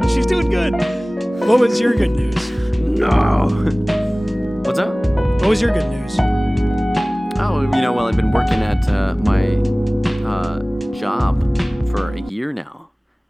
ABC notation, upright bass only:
X:1
M:4/4
L:1/16
Q:"Swing 16ths" 1/4=78
K:G#dor
V:1 name="Upright bass" clef=bass
z16 | G,,,8 z2 F,,,3 z3 | G,,,4 z2 G,,,2 z2 F,,,2 F,,,2 =G,,,2 | G,,,8 z2 E,,,3 z3 |]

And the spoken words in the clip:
She's doing good. What was your good news? No. What's up? What was your good news? Oh, you know, well, I've been working at uh, my uh, job for a year now